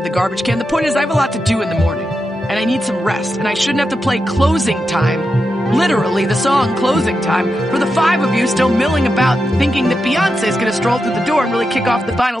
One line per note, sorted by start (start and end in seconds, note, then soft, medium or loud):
0.00 12.20 G3 medium
0.00 12.20 F4 medium
0.00 0.48 C5 loud
0.00 0.50 A5 medium
0.00 12.20 A5 medium
0.17 0.25 C3 medium
0.48 0.64 C3 medium
0.48 1.14 D5 loud
0.74 12.20 C5 medium
0.81 1.03 E3 medium
1.05 12.20 G5 medium
1.13 1.28 C3 medium
1.13 1.22 E5 loud
1.20 1.28 D5 medium
1.27 1.79 E5 loud
1.46 1.61 A2 medium
1.77 1.93 F2 loud
1.77 2.35 D5 loud
2.10 2.25 F3 medium
2.35 2.43 D5 medium
2.42 2.57 C3 medium
2.42 3.08 C5 loud
2.75 2.84 C3 medium
3.07 3.22 C3 medium
3.07 4.04 A4 medium
3.39 3.61 E3 medium
3.71 3.86 C3 medium
4.04 4.19 A2 medium
4.36 4.51 F2 loud
4.68 4.83 F3 medium
4.68 5.02 C5 loud
5.01 5.15 C3 medium
5.01 5.65 A#4 loud
5.33 5.42 C3 medium
5.65 5.80 C3 medium
5.65 6.32 A4 loud
5.97 6.20 E3 medium
6.30 6.44 C3 medium
6.30 6.96 G4 loud
6.62 6.77 A2 medium
6.94 7.09 F2 loud
6.94 7.61 A4 loud
7.26 7.41 F3 medium
7.59 7.73 C3 medium
7.59 8.24 A#4 loud
7.91 8.00 C3 medium
8.23 8.38 C3 medium
8.23 9.16 C5 loud
8.55 8.78 F2 medium
8.88 9.02 F2 medium
9.20 9.35 C3 medium
9.52 9.67 F2 loud
9.84 9.99 F3 medium
9.84 10.18 D5 medium
10.17 10.39 F3 medium
10.17 10.76 E5 loud
10.49 10.58 C3 medium
10.74 10.83 G5 medium
10.81 10.96 C3 medium
10.81 11.47 F5 loud
11.14 11.36 E3 medium
11.46 11.61 C3 medium
11.46 12.10 G5 loud
11.78 11.93 A2 medium
12.10 12.20 F2 loud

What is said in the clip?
of the garbage can. The point is I have a lot to do in the morning and I need some rest and I shouldn't have to play closing time, literally the song closing time for the five of you still milling about thinking that Beyonce is going to stroll through the door and really kick off the final